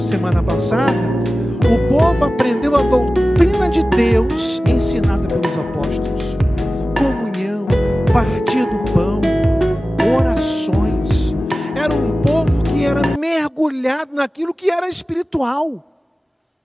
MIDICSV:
0, 0, Header, 1, 6, 480
1, 0, Start_track
1, 0, Key_signature, 4, "major"
1, 0, Tempo, 759494
1, 1024, Time_signature, 4, 2, 24, 8
1, 8316, End_track
2, 0, Start_track
2, 0, Title_t, "Tine electric piano"
2, 0, Program_c, 0, 4
2, 303, Note_on_c, 0, 73, 68
2, 442, Note_off_c, 0, 73, 0
2, 448, Note_on_c, 0, 71, 78
2, 452, Note_on_c, 0, 68, 70
2, 538, Note_off_c, 0, 71, 0
2, 539, Note_on_c, 0, 67, 81
2, 541, Note_off_c, 0, 68, 0
2, 544, Note_on_c, 0, 63, 67
2, 680, Note_off_c, 0, 67, 0
2, 682, Note_off_c, 0, 63, 0
2, 685, Note_on_c, 0, 65, 68
2, 689, Note_on_c, 0, 61, 63
2, 1005, Note_off_c, 0, 65, 0
2, 1007, Note_off_c, 0, 61, 0
2, 8316, End_track
3, 0, Start_track
3, 0, Title_t, "Nylon-string guitar"
3, 0, Program_c, 1, 24
3, 1038, Note_on_c, 1, 71, 101
3, 1255, Note_off_c, 1, 71, 0
3, 1276, Note_on_c, 1, 69, 100
3, 1753, Note_off_c, 1, 69, 0
3, 1756, Note_on_c, 1, 68, 85
3, 1996, Note_off_c, 1, 68, 0
3, 1999, Note_on_c, 1, 66, 88
3, 2229, Note_off_c, 1, 66, 0
3, 2232, Note_on_c, 1, 68, 92
3, 2474, Note_off_c, 1, 68, 0
3, 2476, Note_on_c, 1, 66, 93
3, 2717, Note_off_c, 1, 66, 0
3, 2721, Note_on_c, 1, 64, 72
3, 3751, Note_off_c, 1, 64, 0
3, 3751, Note_on_c, 1, 63, 72
3, 4367, Note_off_c, 1, 63, 0
3, 4878, Note_on_c, 1, 71, 101
3, 5113, Note_off_c, 1, 71, 0
3, 5116, Note_on_c, 1, 69, 90
3, 5355, Note_off_c, 1, 69, 0
3, 5358, Note_on_c, 1, 68, 88
3, 5830, Note_off_c, 1, 68, 0
3, 5833, Note_on_c, 1, 64, 87
3, 6072, Note_on_c, 1, 66, 89
3, 6076, Note_off_c, 1, 64, 0
3, 6136, Note_off_c, 1, 66, 0
3, 6310, Note_on_c, 1, 64, 87
3, 6552, Note_on_c, 1, 63, 72
3, 6554, Note_off_c, 1, 64, 0
3, 7483, Note_off_c, 1, 63, 0
3, 8316, End_track
4, 0, Start_track
4, 0, Title_t, "Felt piano"
4, 0, Program_c, 2, 0
4, 0, Control_c, 2, 64, 127
4, 0, Note_on_c, 2, 52, 83
4, 0, Note_on_c, 2, 56, 72
4, 0, Note_on_c, 2, 59, 73
4, 0, Note_on_c, 2, 63, 72
4, 0, Note_on_c, 2, 66, 99
4, 0, Note_on_c, 2, 68, 89
4, 0, Note_on_c, 2, 75, 58
4, 269, Note_off_c, 2, 52, 0
4, 275, Note_off_c, 2, 56, 0
4, 280, Note_off_c, 2, 59, 0
4, 284, Note_off_c, 2, 63, 0
4, 289, Note_off_c, 2, 68, 0
4, 289, Note_on_c, 2, 52, 78
4, 300, Note_on_c, 2, 56, 81
4, 309, Note_on_c, 2, 59, 74
4, 320, Note_on_c, 2, 63, 78
4, 330, Note_on_c, 2, 68, 91
4, 531, Note_on_c, 2, 53, 90
4, 537, Note_off_c, 2, 52, 0
4, 541, Note_on_c, 2, 55, 83
4, 542, Note_off_c, 2, 56, 0
4, 547, Note_off_c, 2, 59, 0
4, 552, Note_off_c, 2, 63, 0
4, 552, Note_on_c, 2, 58, 82
4, 554, Control_c, 2, 64, 0
4, 556, Note_off_c, 2, 66, 0
4, 556, Note_off_c, 2, 75, 0
4, 557, Note_off_c, 2, 68, 0
4, 560, Note_on_c, 2, 61, 73
4, 570, Note_on_c, 2, 65, 73
4, 607, Note_off_c, 2, 65, 0
4, 612, Note_on_c, 2, 67, 93
4, 672, Control_c, 2, 64, 127
4, 991, Note_off_c, 2, 53, 0
4, 995, Note_off_c, 2, 55, 0
4, 1000, Note_on_c, 2, 52, 84
4, 1001, Note_off_c, 2, 58, 0
4, 1005, Note_off_c, 2, 61, 0
4, 1009, Note_on_c, 2, 54, 85
4, 1020, Note_on_c, 2, 57, 87
4, 1030, Note_on_c, 2, 60, 76
4, 1031, Note_off_c, 2, 67, 0
4, 1032, Control_c, 2, 64, 0
4, 1040, Note_on_c, 2, 66, 104
4, 1157, Control_c, 2, 64, 127
4, 1366, Note_off_c, 2, 52, 0
4, 1371, Note_off_c, 2, 54, 0
4, 1376, Note_off_c, 2, 57, 0
4, 1381, Note_off_c, 2, 60, 0
4, 1386, Note_off_c, 2, 66, 0
4, 1394, Note_on_c, 2, 52, 61
4, 1404, Note_on_c, 2, 54, 57
4, 1414, Note_on_c, 2, 57, 59
4, 1424, Note_on_c, 2, 60, 60
4, 1434, Note_on_c, 2, 66, 78
4, 1716, Note_off_c, 2, 52, 0
4, 1721, Note_off_c, 2, 54, 0
4, 1726, Note_off_c, 2, 57, 0
4, 1731, Note_off_c, 2, 60, 0
4, 1735, Note_on_c, 2, 52, 65
4, 1736, Note_off_c, 2, 66, 0
4, 1744, Note_on_c, 2, 54, 69
4, 1753, Note_on_c, 2, 57, 62
4, 1765, Note_on_c, 2, 60, 70
4, 1774, Note_on_c, 2, 66, 76
4, 2645, Note_off_c, 2, 52, 0
4, 2650, Note_off_c, 2, 54, 0
4, 2654, Note_off_c, 2, 57, 0
4, 2660, Note_off_c, 2, 60, 0
4, 2665, Note_off_c, 2, 66, 0
4, 2931, Note_on_c, 2, 52, 86
4, 2941, Note_on_c, 2, 56, 87
4, 2951, Note_on_c, 2, 59, 84
4, 2953, Control_c, 2, 64, 0
4, 2962, Note_on_c, 2, 75, 82
4, 2972, Note_on_c, 2, 68, 96
4, 3049, Control_c, 2, 64, 127
4, 3292, Note_off_c, 2, 52, 0
4, 3296, Note_off_c, 2, 56, 0
4, 3302, Note_off_c, 2, 59, 0
4, 3307, Note_off_c, 2, 75, 0
4, 3312, Note_off_c, 2, 68, 0
4, 3312, Note_on_c, 2, 52, 78
4, 3323, Note_on_c, 2, 56, 75
4, 3332, Note_on_c, 2, 59, 67
4, 3344, Note_on_c, 2, 75, 75
4, 3353, Note_on_c, 2, 71, 90
4, 3635, Note_off_c, 2, 52, 0
4, 3641, Note_off_c, 2, 56, 0
4, 3645, Note_off_c, 2, 59, 0
4, 3651, Note_off_c, 2, 75, 0
4, 3654, Note_on_c, 2, 52, 85
4, 3656, Note_off_c, 2, 71, 0
4, 3665, Note_on_c, 2, 56, 77
4, 3675, Note_on_c, 2, 59, 74
4, 3685, Note_on_c, 2, 75, 71
4, 3695, Note_on_c, 2, 66, 91
4, 4112, Note_off_c, 2, 52, 0
4, 4117, Note_off_c, 2, 56, 0
4, 4122, Note_off_c, 2, 59, 0
4, 4127, Note_off_c, 2, 75, 0
4, 4132, Note_off_c, 2, 66, 0
4, 4134, Note_on_c, 2, 52, 83
4, 4142, Note_on_c, 2, 56, 76
4, 4154, Note_on_c, 2, 59, 75
4, 4164, Note_on_c, 2, 75, 76
4, 4174, Note_on_c, 2, 68, 85
4, 4818, Note_off_c, 2, 52, 0
4, 4822, Note_off_c, 2, 56, 0
4, 4828, Note_off_c, 2, 59, 0
4, 4833, Note_off_c, 2, 75, 0
4, 4838, Note_off_c, 2, 68, 0
4, 4847, Note_on_c, 2, 54, 104
4, 4858, Note_on_c, 2, 57, 87
4, 4868, Note_on_c, 2, 61, 80
4, 4871, Control_c, 2, 64, 0
4, 4878, Note_on_c, 2, 64, 80
4, 4888, Note_on_c, 2, 68, 90
4, 4966, Control_c, 2, 64, 127
4, 5210, Note_off_c, 2, 54, 0
4, 5215, Note_off_c, 2, 57, 0
4, 5220, Note_off_c, 2, 61, 0
4, 5225, Note_off_c, 2, 64, 0
4, 5230, Note_off_c, 2, 68, 0
4, 5232, Note_on_c, 2, 54, 63
4, 5241, Note_on_c, 2, 57, 60
4, 5252, Note_on_c, 2, 61, 62
4, 5262, Note_on_c, 2, 64, 62
4, 5273, Note_on_c, 2, 68, 71
4, 5550, Note_off_c, 2, 54, 0
4, 5560, Note_off_c, 2, 57, 0
4, 5560, Note_on_c, 2, 54, 71
4, 5565, Note_off_c, 2, 61, 0
4, 5570, Note_off_c, 2, 64, 0
4, 5570, Note_on_c, 2, 57, 68
4, 5575, Note_off_c, 2, 68, 0
4, 5580, Note_on_c, 2, 61, 67
4, 5590, Note_on_c, 2, 64, 60
4, 5600, Note_on_c, 2, 66, 65
4, 5641, Note_on_c, 2, 68, 76
4, 5642, Note_off_c, 2, 66, 0
4, 6477, Note_off_c, 2, 54, 0
4, 6483, Note_off_c, 2, 57, 0
4, 6487, Note_off_c, 2, 61, 0
4, 6492, Note_off_c, 2, 64, 0
4, 6518, Note_off_c, 2, 68, 0
4, 6771, Note_on_c, 2, 52, 92
4, 6780, Note_on_c, 2, 56, 82
4, 6791, Note_on_c, 2, 59, 79
4, 6792, Control_c, 2, 64, 0
4, 6800, Note_on_c, 2, 63, 83
4, 6810, Note_on_c, 2, 66, 97
4, 6902, Control_c, 2, 64, 127
4, 7131, Note_off_c, 2, 52, 0
4, 7136, Note_off_c, 2, 56, 0
4, 7141, Note_off_c, 2, 59, 0
4, 7146, Note_off_c, 2, 63, 0
4, 7151, Note_off_c, 2, 66, 0
4, 7163, Note_on_c, 2, 52, 72
4, 7174, Note_on_c, 2, 56, 60
4, 7183, Note_on_c, 2, 59, 58
4, 7195, Note_on_c, 2, 63, 58
4, 7204, Note_on_c, 2, 68, 70
4, 7481, Note_off_c, 2, 52, 0
4, 7486, Note_off_c, 2, 56, 0
4, 7491, Note_off_c, 2, 59, 0
4, 7497, Note_off_c, 2, 63, 0
4, 7498, Note_on_c, 2, 52, 84
4, 7501, Note_off_c, 2, 68, 0
4, 7508, Note_on_c, 2, 56, 78
4, 7519, Note_on_c, 2, 59, 78
4, 7528, Note_on_c, 2, 63, 80
4, 7539, Note_on_c, 2, 68, 103
4, 7954, Note_off_c, 2, 52, 0
4, 7959, Note_off_c, 2, 56, 0
4, 7964, Note_off_c, 2, 59, 0
4, 7968, Note_on_c, 2, 52, 86
4, 7969, Note_off_c, 2, 63, 0
4, 7974, Note_off_c, 2, 68, 0
4, 7977, Note_on_c, 2, 56, 77
4, 7989, Note_on_c, 2, 59, 74
4, 7998, Note_on_c, 2, 63, 81
4, 8009, Note_on_c, 2, 66, 97
4, 8202, Note_on_c, 2, 53, 93
4, 8212, Note_on_c, 2, 55, 80
4, 8216, Note_off_c, 2, 52, 0
4, 8221, Note_off_c, 2, 56, 0
4, 8223, Note_on_c, 2, 58, 75
4, 8226, Note_off_c, 2, 59, 0
4, 8231, Note_off_c, 2, 63, 0
4, 8231, Note_on_c, 2, 60, 62
4, 8233, Control_c, 2, 64, 0
4, 8237, Note_off_c, 2, 66, 0
4, 8242, Note_on_c, 2, 67, 91
4, 8272, Note_on_c, 2, 61, 76
4, 8278, Note_off_c, 2, 60, 0
4, 8316, Note_off_c, 2, 53, 0
4, 8316, Note_off_c, 2, 55, 0
4, 8316, Note_off_c, 2, 58, 0
4, 8316, Note_off_c, 2, 61, 0
4, 8316, Note_off_c, 2, 67, 0
4, 8316, End_track
5, 0, Start_track
5, 0, Title_t, "Analog synth bass"
5, 0, Program_c, 3, 38
5, 0, Note_on_c, 3, 33, 90
5, 424, Note_off_c, 3, 33, 0
5, 450, Note_on_c, 3, 35, 79
5, 532, Note_off_c, 3, 35, 0
5, 546, Note_on_c, 3, 34, 99
5, 963, Note_off_c, 3, 34, 0
5, 1025, Note_on_c, 3, 33, 107
5, 1442, Note_off_c, 3, 33, 0
5, 1653, Note_on_c, 3, 35, 48
5, 1690, Note_off_c, 3, 35, 0
5, 1745, Note_on_c, 3, 35, 96
5, 2345, Note_off_c, 3, 35, 0
5, 2372, Note_on_c, 3, 36, 87
5, 2580, Note_off_c, 3, 36, 0
5, 2946, Note_on_c, 3, 28, 100
5, 3363, Note_off_c, 3, 28, 0
5, 3574, Note_on_c, 3, 30, 45
5, 3611, Note_off_c, 3, 30, 0
5, 3665, Note_on_c, 3, 30, 89
5, 4265, Note_off_c, 3, 30, 0
5, 4292, Note_on_c, 3, 32, 88
5, 4500, Note_off_c, 3, 32, 0
5, 4866, Note_on_c, 3, 30, 116
5, 5283, Note_off_c, 3, 30, 0
5, 5492, Note_on_c, 3, 32, 45
5, 5529, Note_off_c, 3, 32, 0
5, 5587, Note_on_c, 3, 32, 92
5, 6186, Note_off_c, 3, 32, 0
5, 6210, Note_on_c, 3, 33, 83
5, 6419, Note_off_c, 3, 33, 0
5, 6785, Note_on_c, 3, 32, 98
5, 7202, Note_off_c, 3, 32, 0
5, 7409, Note_on_c, 3, 33, 45
5, 7447, Note_off_c, 3, 33, 0
5, 7503, Note_on_c, 3, 33, 95
5, 8104, Note_off_c, 3, 33, 0
5, 8129, Note_on_c, 3, 35, 85
5, 8212, Note_off_c, 3, 35, 0
5, 8222, Note_on_c, 3, 34, 94
5, 8316, Note_off_c, 3, 34, 0
5, 8316, End_track
6, 0, Start_track
6, 0, Title_t, "Drums"
6, 74, Note_on_c, 9, 42, 71
6, 137, Note_off_c, 9, 42, 0
6, 204, Note_on_c, 9, 36, 86
6, 267, Note_off_c, 9, 36, 0
6, 315, Note_on_c, 9, 42, 66
6, 378, Note_off_c, 9, 42, 0
6, 556, Note_on_c, 9, 37, 107
6, 557, Note_on_c, 9, 42, 71
6, 620, Note_off_c, 9, 37, 0
6, 621, Note_off_c, 9, 42, 0
6, 795, Note_on_c, 9, 42, 59
6, 858, Note_off_c, 9, 42, 0
6, 1023, Note_on_c, 9, 36, 97
6, 1032, Note_on_c, 9, 42, 67
6, 1087, Note_off_c, 9, 36, 0
6, 1095, Note_off_c, 9, 42, 0
6, 1261, Note_on_c, 9, 36, 92
6, 1262, Note_on_c, 9, 42, 68
6, 1324, Note_off_c, 9, 36, 0
6, 1325, Note_off_c, 9, 42, 0
6, 1511, Note_on_c, 9, 42, 85
6, 1519, Note_on_c, 9, 37, 107
6, 1575, Note_off_c, 9, 42, 0
6, 1582, Note_off_c, 9, 37, 0
6, 1765, Note_on_c, 9, 42, 57
6, 1828, Note_off_c, 9, 42, 0
6, 1995, Note_on_c, 9, 42, 70
6, 2059, Note_off_c, 9, 42, 0
6, 2125, Note_on_c, 9, 36, 89
6, 2188, Note_off_c, 9, 36, 0
6, 2236, Note_on_c, 9, 42, 67
6, 2299, Note_off_c, 9, 42, 0
6, 2480, Note_on_c, 9, 37, 108
6, 2481, Note_on_c, 9, 42, 71
6, 2543, Note_off_c, 9, 37, 0
6, 2544, Note_off_c, 9, 42, 0
6, 2602, Note_on_c, 9, 36, 80
6, 2665, Note_off_c, 9, 36, 0
6, 2717, Note_on_c, 9, 42, 63
6, 2781, Note_off_c, 9, 42, 0
6, 2945, Note_on_c, 9, 36, 95
6, 2954, Note_on_c, 9, 42, 68
6, 3008, Note_off_c, 9, 36, 0
6, 3017, Note_off_c, 9, 42, 0
6, 3182, Note_on_c, 9, 36, 94
6, 3184, Note_on_c, 9, 42, 70
6, 3245, Note_off_c, 9, 36, 0
6, 3247, Note_off_c, 9, 42, 0
6, 3346, Note_on_c, 9, 42, 33
6, 3409, Note_off_c, 9, 42, 0
6, 3433, Note_on_c, 9, 42, 84
6, 3440, Note_on_c, 9, 37, 101
6, 3496, Note_off_c, 9, 42, 0
6, 3503, Note_off_c, 9, 37, 0
6, 3686, Note_on_c, 9, 42, 60
6, 3749, Note_off_c, 9, 42, 0
6, 3825, Note_on_c, 9, 42, 31
6, 3888, Note_off_c, 9, 42, 0
6, 3918, Note_on_c, 9, 42, 68
6, 3981, Note_off_c, 9, 42, 0
6, 4046, Note_on_c, 9, 36, 88
6, 4109, Note_off_c, 9, 36, 0
6, 4158, Note_on_c, 9, 42, 64
6, 4221, Note_off_c, 9, 42, 0
6, 4400, Note_on_c, 9, 37, 108
6, 4401, Note_on_c, 9, 42, 74
6, 4463, Note_off_c, 9, 37, 0
6, 4464, Note_off_c, 9, 42, 0
6, 4638, Note_on_c, 9, 42, 62
6, 4701, Note_off_c, 9, 42, 0
6, 4865, Note_on_c, 9, 36, 97
6, 4873, Note_on_c, 9, 42, 70
6, 4928, Note_off_c, 9, 36, 0
6, 4936, Note_off_c, 9, 42, 0
6, 5102, Note_on_c, 9, 36, 95
6, 5102, Note_on_c, 9, 42, 72
6, 5165, Note_off_c, 9, 36, 0
6, 5165, Note_off_c, 9, 42, 0
6, 5352, Note_on_c, 9, 42, 83
6, 5360, Note_on_c, 9, 37, 105
6, 5415, Note_off_c, 9, 42, 0
6, 5423, Note_off_c, 9, 37, 0
6, 5604, Note_on_c, 9, 42, 61
6, 5667, Note_off_c, 9, 42, 0
6, 5836, Note_on_c, 9, 42, 67
6, 5900, Note_off_c, 9, 42, 0
6, 5965, Note_on_c, 9, 36, 88
6, 6028, Note_off_c, 9, 36, 0
6, 6078, Note_on_c, 9, 42, 65
6, 6141, Note_off_c, 9, 42, 0
6, 6319, Note_on_c, 9, 37, 106
6, 6320, Note_on_c, 9, 42, 76
6, 6383, Note_off_c, 9, 37, 0
6, 6384, Note_off_c, 9, 42, 0
6, 6441, Note_on_c, 9, 36, 78
6, 6504, Note_off_c, 9, 36, 0
6, 6557, Note_on_c, 9, 42, 62
6, 6620, Note_off_c, 9, 42, 0
6, 6783, Note_on_c, 9, 36, 98
6, 6793, Note_on_c, 9, 42, 66
6, 6847, Note_off_c, 9, 36, 0
6, 6856, Note_off_c, 9, 42, 0
6, 7020, Note_on_c, 9, 36, 88
6, 7021, Note_on_c, 9, 42, 74
6, 7084, Note_off_c, 9, 36, 0
6, 7084, Note_off_c, 9, 42, 0
6, 7271, Note_on_c, 9, 42, 84
6, 7278, Note_on_c, 9, 37, 102
6, 7334, Note_off_c, 9, 42, 0
6, 7341, Note_off_c, 9, 37, 0
6, 7525, Note_on_c, 9, 42, 59
6, 7588, Note_off_c, 9, 42, 0
6, 7755, Note_on_c, 9, 42, 71
6, 7819, Note_off_c, 9, 42, 0
6, 7885, Note_on_c, 9, 36, 92
6, 7948, Note_off_c, 9, 36, 0
6, 7998, Note_on_c, 9, 42, 67
6, 8061, Note_off_c, 9, 42, 0
6, 8240, Note_on_c, 9, 37, 106
6, 8241, Note_on_c, 9, 42, 74
6, 8303, Note_off_c, 9, 37, 0
6, 8304, Note_off_c, 9, 42, 0
6, 8316, End_track
0, 0, End_of_file